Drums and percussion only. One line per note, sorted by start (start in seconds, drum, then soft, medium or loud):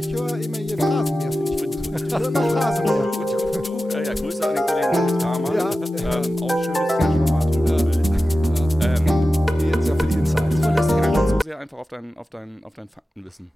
0.03 shaker medium
0.17 shaker soft
0.28 shaker medium
0.43 shaker soft
0.54 shaker medium
0.69 shaker medium
0.80 shaker medium
1.06 shaker medium
1.20 shaker soft
1.32 shaker medium
1.46 shaker medium
1.58 shaker medium
1.72 shaker soft
1.84 shaker medium
1.98 shaker medium
2.10 shaker medium
2.24 shaker medium
2.35 shaker medium
2.49 shaker medium
2.61 shaker medium
2.75 shaker medium
2.87 shaker medium
3.13 shaker medium
3.27 shaker soft
3.39 shaker medium
3.53 shaker medium
3.65 shaker medium
3.79 shaker medium
3.91 shaker medium
4.05 shaker medium
4.16 shaker medium
4.31 shaker soft
4.42 shaker medium
4.56 shaker medium
4.68 shaker medium
4.82 shaker medium
4.94 shaker medium
5.08 shaker medium
5.20 shaker medium
5.34 shaker soft
5.46 shaker medium
5.60 shaker medium
5.71 shaker medium
5.86 shaker medium
5.97 shaker medium
6.12 shaker medium
6.23 shaker medium
6.37 shaker medium
6.49 shaker medium
6.63 shaker medium
6.75 shaker medium
6.89 shaker medium
7.01 low conga medium
7.01 shaker medium
7.15 high conga medium
7.27 shaker medium
7.41 shaker soft
7.53 shaker medium
7.67 high conga medium
7.67 shaker medium
7.78 high conga medium
7.78 shaker medium
7.93 shaker medium
8.04 low conga medium
8.04 shaker medium
8.19 shaker medium
8.30 high conga soft
8.30 shaker medium
8.44 high conga medium
8.44 shaker medium
8.56 shaker medium
8.70 shaker medium
8.82 high conga medium
8.82 low conga medium
8.82 shaker medium
8.96 shaker medium
9.08 low conga medium
9.08 shaker medium
9.22 high conga medium
9.34 shaker medium
9.48 cross-stick loud
9.48 shaker soft
9.59 shaker medium
9.73 cross-stick medium
9.73 high conga medium
9.73 shaker medium
9.85 high conga medium
9.85 shaker medium
10.00 cross-stick medium
10.00 shaker medium
10.11 low conga medium
10.11 shaker medium
10.25 shaker medium
10.37 cross-stick medium
10.37 high conga soft
10.37 shaker medium
10.51 high conga medium
10.51 shaker soft
10.63 shaker medium
10.77 cross-stick medium
10.77 shaker medium
10.89 high conga medium
10.89 low conga medium
10.89 shaker medium
11.03 shaker medium
11.15 low conga medium
11.15 shaker medium
11.29 high conga medium